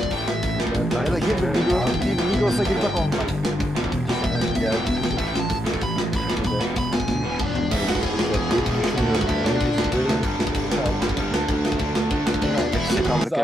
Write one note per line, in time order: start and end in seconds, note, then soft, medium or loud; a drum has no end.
0.00 0.10 B2 medium
0.00 0.11 D5 medium
0.00 kick medium
0.11 0.24 A1 medium
0.11 0.27 A2 medium
0.11 0.26 E3 medium
0.11 0.27 A3 medium
0.11 0.28 G5 medium
0.11 kick medium
0.11 open hi-hat medium
0.26 0.39 A1 medium
0.26 0.42 A2 medium
0.26 0.42 E3 medium
0.26 0.58 E5 loud
0.26 snare medium
0.43 0.56 A1 medium
0.43 0.58 A2 medium
0.43 0.58 E3 medium
0.43 kick loud
0.43 open hi-hat medium
0.57 0.71 A1 medium
0.57 0.74 A2 medium
0.57 0.75 E3 loud
0.57 0.75 A3 medium
0.57 snare loud
0.67 kick medium
0.74 0.88 A1 medium
0.74 0.89 A2 medium
0.74 0.90 E3 medium
0.74 kick medium
0.74 open hi-hat soft
0.90 1.03 A1 medium
0.90 1.05 A2 medium
0.90 1.06 E3 medium
0.90 snare loud
1.05 1.19 A1 medium
1.05 1.21 A2 medium
1.05 1.21 E3 medium
1.05 kick loud
1.05 open hi-hat medium
1.22 1.35 E1 medium
1.22 1.37 E2 medium
1.22 1.38 B2 medium
1.22 1.38 E3 medium
1.22 snare loud
1.30 kick medium
1.37 1.51 E1 medium
1.37 1.53 E2 medium
1.37 1.53 B2 medium
1.37 kick medium
1.37 open hi-hat soft
1.54 1.67 E1 medium
1.54 1.69 E2 medium
1.54 1.70 B2 loud
1.54 1.70 E3 loud
1.54 snare medium
1.62 1.71 G5 medium
1.70 1.83 E1 medium
1.70 1.84 E2 medium
1.70 1.85 B2 medium
1.70 1.81 E5 medium
1.70 kick loud
1.70 open hi-hat medium
1.83 1.99 E1 medium
1.83 1.90 G5 medium
1.87 2.01 E2 medium
1.87 2.01 B2 medium
1.87 snare loud
1.91 2.01 G5 medium
1.91 kick medium
2.01 2.15 D2 medium
2.01 2.16 E2 medium
2.01 2.17 B2 medium
2.01 2.12 E5 medium
2.01 kick medium
2.01 open hi-hat medium
2.12 2.21 G5 medium
2.17 2.31 E1 medium
2.17 2.31 E2 medium
2.17 2.32 B2 medium
2.17 2.33 E3 medium
2.17 snare loud
2.22 2.34 G5 medium
2.32 2.46 E1 medium
2.32 2.47 E2 medium
2.32 2.48 B2 medium
2.32 2.47 E5 medium
2.32 kick loud
2.32 snare medium
2.47 2.62 G#1 medium
2.47 2.64 E2 medium
2.47 2.64 B2 medium
2.47 2.56 G5 medium
2.47 snare medium
2.58 2.67 G5 medium
2.65 2.78 G1 medium
2.65 2.81 G2 medium
2.65 2.80 D3 medium
2.65 2.81 G3 medium
2.65 2.77 E5 loud
2.65 kick loud
2.65 open hi-hat medium
2.77 2.87 G5 medium
2.77 snare medium
2.82 2.95 G1 medium
2.82 2.96 G2 medium
2.82 2.96 D3 medium
2.89 3.03 G5 loud
2.96 3.10 G1 medium
2.96 3.11 G2 medium
2.96 3.11 D3 medium
2.96 kick loud
2.96 open hi-hat medium
3.12 3.26 G1 medium
3.12 3.27 G2 medium
3.12 3.28 D3 medium
3.12 3.28 G3 medium
3.12 snare loud
3.21 kick medium
3.28 3.41 G1 medium
3.28 3.43 G2 medium
3.28 3.43 D3 medium
3.28 kick medium
3.28 open hi-hat medium
3.44 3.58 G1 medium
3.44 3.59 G2 medium
3.44 3.59 D3 medium
3.44 snare loud
3.60 3.73 G1 medium
3.60 3.75 G2 medium
3.60 3.75 D3 medium
3.60 kick loud
3.60 open hi-hat medium
3.75 3.89 E1 medium
3.75 3.91 E2 medium
3.75 3.91 B2 medium
3.75 3.91 E3 medium
3.75 snare loud
3.84 kick medium
3.92 4.05 E1 medium
3.92 4.07 E2 medium
3.92 4.07 B2 medium
3.92 kick medium
3.92 open hi-hat medium
4.07 4.20 E1 medium
4.07 4.23 E2 medium
4.07 4.23 B2 medium
4.07 4.23 E3 loud
4.07 snare loud
4.13 4.23 G5 loud
4.24 4.37 E1 medium
4.24 4.38 E2 medium
4.24 4.38 B2 medium
4.24 4.35 E5 medium
4.24 kick loud
4.24 open hi-hat medium
4.35 4.52 E1 medium
4.35 4.54 E2 medium
4.35 4.43 G5 medium
4.39 4.54 B2 medium
4.39 snare loud
4.44 4.56 G5 medium
4.44 kick medium
4.55 4.68 D2 medium
4.55 4.68 E2 medium
4.55 4.69 B2 loud
4.55 4.66 E5 medium
4.55 kick medium
4.55 open hi-hat medium
4.66 4.85 E2 medium
4.66 4.76 G5 medium
4.70 4.83 E1 medium
4.70 4.85 B2 medium
4.70 4.86 E3 loud
4.70 snare loud
4.77 4.85 G5 medium
4.86 5.00 E1 medium
4.86 5.01 E2 medium
4.86 5.01 B2 medium
4.86 4.97 E5 medium
4.86 kick loud
4.86 open hi-hat medium
4.98 5.15 E1 medium
4.98 5.04 G5 medium
5.02 5.17 E2 medium
5.02 5.17 B2 medium
5.02 5.17 G5 medium
5.02 snare loud
5.11 kick medium
5.18 5.32 A1 medium
5.18 5.32 A2 medium
5.18 5.33 E3 medium
5.18 5.34 A3 medium
5.18 5.28 E5 loud
5.18 kick loud
5.18 open hi-hat medium
5.29 5.39 G5 loud
5.33 5.47 A1 medium
5.33 5.48 A2 medium
5.33 5.48 E3 medium
5.33 snare loud
5.39 5.55 A5 loud
5.50 5.63 A1 medium
5.50 5.64 A2 medium
5.50 5.64 E3 medium
5.50 kick loud
5.50 open hi-hat medium
5.65 5.79 A1 medium
5.65 5.79 A2 medium
5.65 5.80 E3 medium
5.65 5.81 A3 loud
5.65 snare loud
5.74 kick medium
5.81 5.94 A1 medium
5.81 5.95 A2 medium
5.81 5.96 E3 medium
5.81 5.98 B5 medium
5.81 kick loud
5.81 open hi-hat medium
5.96 6.10 A1 medium
5.96 6.11 A2 medium
5.96 6.11 E3 medium
5.96 snare loud
6.13 6.26 A1 medium
6.13 6.28 A2 medium
6.13 6.28 E3 medium
6.13 6.30 B5 loud
6.13 kick loud
6.13 open hi-hat medium
6.28 6.42 E1 medium
6.28 6.43 E2 medium
6.28 6.44 B2 medium
6.28 6.44 E3 medium
6.28 snare loud
6.37 kick medium
6.44 6.57 E1 medium
6.44 6.59 E2 medium
6.44 6.60 B2 medium
6.44 6.61 B5 loud
6.44 kick loud
6.44 open hi-hat medium
6.61 6.74 E1 medium
6.61 6.75 E2 medium
6.61 6.76 B2 medium
6.61 6.76 E3 loud
6.61 snare loud
6.76 6.89 E1 medium
6.76 6.91 E2 medium
6.76 6.91 B2 medium
6.76 6.93 B5 medium
6.76 kick loud
6.76 open hi-hat medium
6.92 7.05 E1 medium
6.92 7.07 E2 medium
6.92 7.07 B2 medium
6.92 7.54 G#5 loud
6.92 snare loud
7.00 kick medium
7.08 7.21 D2 medium
7.08 7.22 E2 medium
7.08 7.22 B2 medium
7.08 kick medium
7.08 snare medium
7.24 7.37 E1 medium
7.24 7.38 E2 medium
7.24 7.38 B2 medium
7.24 7.39 E3 loud
7.24 high tom medium
7.39 7.52 E1 medium
7.39 7.53 E2 medium
7.39 7.53 B2 medium
7.39 7.71 D4 medium
7.39 kick loud
7.39 mid tom medium
7.46 7.75 D5 medium
7.54 7.68 E1 medium
7.54 7.69 E2 medium
7.54 7.69 B2 medium
7.54 floor tom medium
7.70 7.83 E1 loud
7.70 8.17 E2 medium
7.70 8.17 B2 medium
7.70 8.17 E3 medium
7.70 7.86 E4 medium
7.70 7.87 E5 loud
7.70 kick loud
7.70 crash loud
7.70 crash medium
7.86 7.98 E1 medium
7.86 8.00 F#4 medium
7.86 8.02 F#5 loud
7.86 snare loud
7.95 kick medium
8.01 8.14 E1 medium
8.01 8.31 G#4 medium
8.01 8.33 G#5 loud
8.01 kick loud
8.01 crash medium
8.18 8.29 E1 medium
8.18 8.63 E2 medium
8.18 8.65 B2 medium
8.18 8.64 E3 medium
8.18 snare loud
8.34 8.45 E1 medium
8.34 8.93 G#4 medium
8.34 8.97 G#5 medium
8.34 kick loud
8.34 crash medium
8.49 8.61 E1 medium
8.49 8.63 E2 medium
8.49 8.65 B2 medium
8.49 8.64 E3 medium
8.49 snare loud
8.58 kick medium
8.64 8.89 E1 loud
8.64 8.95 E2 medium
8.64 8.96 B2 medium
8.64 8.96 E3 medium
8.64 kick loud
8.64 crash medium
8.84 snare loud
8.96 9.20 D2 loud
8.96 9.43 D3 medium
8.96 9.43 A3 loud
8.96 9.43 D4 medium
8.96 9.26 F#4 medium
8.96 9.27 F#5 loud
8.96 kick loud
8.96 crash medium
9.15 snare loud
9.21 kick loud
9.27 9.40 D2 medium
9.27 9.42 E4 medium
9.27 9.44 E5 medium
9.27 kick loud
9.27 crash medium
9.44 9.55 D2 loud
9.44 9.91 D3 medium
9.44 9.91 A3 medium
9.44 9.94 D4 loud
9.44 9.88 D4 medium
9.44 9.88 D5 medium
9.44 snare loud
9.61 9.72 D3 medium
9.61 kick loud
9.61 crash medium
9.74 9.87 D2 medium
9.74 9.89 D3 medium
9.74 9.90 A3 medium
9.74 9.92 D4 medium
9.74 snare loud
9.84 kick medium
9.92 10.03 D2 loud
9.92 10.22 D3 medium
9.92 10.22 A3 medium
9.92 11.34 D4 loud
9.92 kick loud
9.92 crash medium
10.06 10.18 D2 medium
10.06 snare loud
10.23 10.34 G1 loud
10.23 10.69 G2 medium
10.23 10.69 D3 medium
10.23 10.68 G3 medium
10.23 kick loud
10.23 crash medium
10.38 10.49 G1 medium
10.38 snare loud
10.47 kick loud
10.55 10.66 G1 medium
10.55 kick loud
10.55 crash medium
10.69 10.80 G1 loud
10.69 11.16 G2 medium
10.69 11.16 D3 medium
10.69 11.16 G3 medium
10.69 snare loud
10.86 10.97 G1 medium
10.86 kick loud
10.86 crash medium
11.00 11.11 G1 medium
11.00 11.15 G2 medium
11.00 11.16 D3 medium
11.00 11.15 G3 medium
11.00 snare loud
11.09 kick medium
11.17 11.28 G1 medium
11.17 11.31 G2 medium
11.17 11.32 D3 medium
11.17 11.32 G3 medium
11.17 kick loud
11.17 crash medium
11.31 11.43 D2 medium
11.31 11.78 D3 medium
11.31 11.79 A3 medium
11.31 snare loud
11.35 11.80 D4 loud
11.48 11.71 D2 loud
11.48 kick loud
11.48 crash medium
11.65 snare loud
11.72 kick loud
11.79 11.91 D2 medium
11.79 12.25 D3 medium
11.79 12.26 A3 medium
11.79 12.25 D4 loud
11.79 kick loud
11.79 crash medium
11.94 12.06 D2 medium
11.94 snare loud
12.10 12.25 D3 medium
12.10 12.22 D3 medium
12.10 12.26 A3 medium
12.10 12.25 D4 medium
12.10 kick loud
12.10 crash medium
12.26 12.38 D2 medium
12.26 12.57 D3 medium
12.26 12.57 A3 medium
12.26 12.57 D4 medium
12.26 snare loud
12.34 kick medium
12.41 12.53 D2 medium
12.41 12.72 D4 medium
12.41 12.75 D5 medium
12.41 kick loud
12.41 crash medium
12.57 12.69 D#2 medium
12.57 snare loud
12.72 12.85 E1 loud
12.72 13.20 E2 medium
12.72 13.20 B2 medium
12.72 13.20 E3 loud
12.72 12.88 E4 medium
12.72 12.88 E5 loud
12.72 kick loud
12.72 crash medium
12.88 13.00 E1 medium
12.88 13.04 F#4 medium
12.88 13.05 F#5 loud
12.88 snare loud
12.97 kick loud
13.04 13.16 E1 medium
13.04 13.24 G#4 medium
13.04 13.24 G#5 medium
13.04 kick medium
13.04 crash medium
13.20 13.24 E1 medium
13.20 13.24 E3 medium